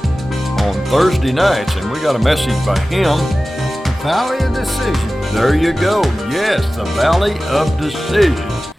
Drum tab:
HH |xxoxxxooxxoxxxox|xxoxxxooxooxxxox|xxoxxxooxxoxxxox|xxoxxxooxooxxxox|
SH |xx-xxx-xxx-xxx-x|xx-xxx-xxx-xxx-x|xx-xxx-xxx-xxx-x|xx-xxx-xxx-xxx-x|
CP |----x-------x---|----x-------x---|----x-------x---|----x-------x---|
BD |o---o---o---o---|o---o---o---o---|o---o---o---o---|o---o---o---o---|